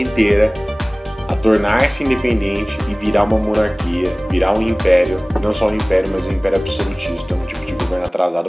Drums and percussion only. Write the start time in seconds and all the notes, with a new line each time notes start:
0.05 mid tom, open hi-hat
0.18 shaker
0.30 kick, shaker
0.43 mid tom, shaker
0.55 open hi-hat
0.68 shaker
0.80 kick, clap, mid tom, shaker
0.93 shaker
1.05 open hi-hat
1.18 mid tom, shaker
1.30 kick, mid tom, shaker
1.43 shaker
1.55 open hi-hat
1.68 mid tom, shaker
1.80 kick, clap, shaker
1.93 shaker
2.05 mid tom, open hi-hat
2.18 shaker
2.30 kick, shaker
2.43 mid tom, shaker
2.55 open hi-hat
2.68 shaker
2.80 kick, clap, mid tom, shaker
2.93 shaker
3.05 open hi-hat
3.18 mid tom, shaker
3.30 kick, shaker
3.43 shaker
3.55 clap, mid tom, open hi-hat
3.68 shaker
3.80 kick, clap, shaker
3.93 mid tom, shaker
4.05 open hi-hat
4.18 shaker
4.30 kick, mid tom, shaker
4.43 shaker
4.55 open hi-hat
4.68 mid tom, shaker
4.80 kick, clap, shaker
4.93 shaker
5.05 mid tom, open hi-hat
5.18 shaker
5.30 kick, shaker
5.43 mid tom, shaker
5.55 open hi-hat
5.68 shaker
5.80 kick, clap, mid tom, shaker
5.93 shaker
6.05 open hi-hat
6.18 mid tom, shaker
6.30 kick, shaker
6.43 shaker
6.55 mid tom, open hi-hat
6.68 shaker
6.80 kick, clap, shaker
6.93 mid tom, shaker
7.05 open hi-hat
7.18 shaker
7.30 kick, mid tom, shaker
7.43 shaker
7.55 clap, open hi-hat
7.68 mid tom, shaker
7.80 kick, clap, shaker
7.93 shaker
8.05 mid tom, open hi-hat